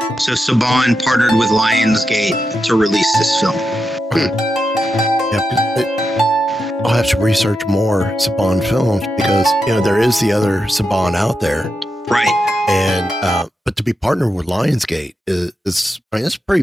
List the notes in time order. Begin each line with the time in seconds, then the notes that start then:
Already playing: A5
0.01 E4
0.09 D3 D4
0.70 D3 C4
1.12 D4
1.29 D3 A5
1.72 C4 E5
1.91 D3
2.32 D4 E5
2.54 A2 E4
2.94 A5
3.14 A2 C#4 A5
3.54 E4
3.72 A2
4.13 C#4
4.33 A2
4.38 G5
4.56 C5
4.75 E4 G5
4.93 A2 E4
4.99 G5
5.19 C5
5.38 G5
5.56 A2 C#4 G5
5.78 C5
5.98 E4 G5
6.16 A2 A5
6.59 C#4
6.79 A2
7.20 E4
7.39 A2 E4
8.00 A2 C#4
8.42 E4
8.60 A2
9.01 C#4
9.20 A2 E5 G5
9.44 C#5 A5
9.61 E4 B5
9.81 E3 G#4
10.42 E3 D4
10.84 G#4
11.03 E3
11.45 D4
11.64 E3
12.07 G#4
12.26 E3 G#4 G#5 C6
12.47 G#5 C6
12.68 G#5 C6
12.88 E3 D4 E5 G5
13.10 E5 G5
13.27 G#4 E5 G5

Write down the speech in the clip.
So Saban partnered with Lionsgate to release this film. Okay. Yeah, because I'll have to research more Saban films because you know there is the other Saban out there, right? And uh, but to be partnered with Lionsgate is, is I mean it's a pretty